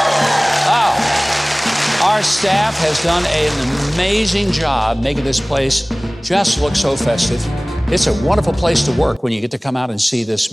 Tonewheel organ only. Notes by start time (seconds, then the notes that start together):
Already playing: D3 D4 F4 C5
3.06 A3 G4 B4
6.56 D3 D4 F4 C5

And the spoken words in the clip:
Oh, our staff has done an amazing job making this place just look so festive. It's a wonderful place to work when you get to come out and see this